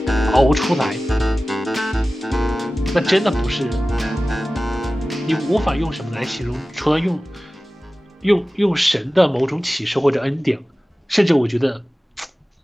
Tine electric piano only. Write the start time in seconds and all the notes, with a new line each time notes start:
0.07 C4 D#4 G4 A4
2.31 C4 D4 F4 A4
4.55 C4 D4 F4 A4
6.79 C4 D#4 G4 A#4
9.03 C4 D#4 G4 A4
10.45 D#4 C5
10.62 F4 D5
10.73 G4 D#5
10.91 A4 F5
11.01 F4 D5
11.19 D#4 C5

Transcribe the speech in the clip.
熬出来。那真的不是，你无法用什么来形容，除了用用用神的某种启示或者恩典，甚至我觉得